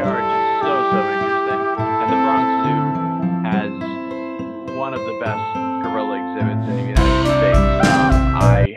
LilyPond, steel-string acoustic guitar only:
\new Staff \with { instrumentName = "Steel-string acoustic guitar" } { \time 6/8 \key c \major \tempo 4. = 69 << { <g e' g'>8 e'8 e'4 e'8 e'8 | e'8 c'8 e'2 | c''8 e'8 c''4 c''8 c''8 | a'8 c'8 f'2 |
r8 e'2~ e'8 | } \\ { c4 r8 g4 r8 | a,4 r8 d8 e8 f8 | g4 r8 c'4 r8 | a,4 r4 a,8 b,8 |
c4 g8 d8 c8 b,8 | } >> }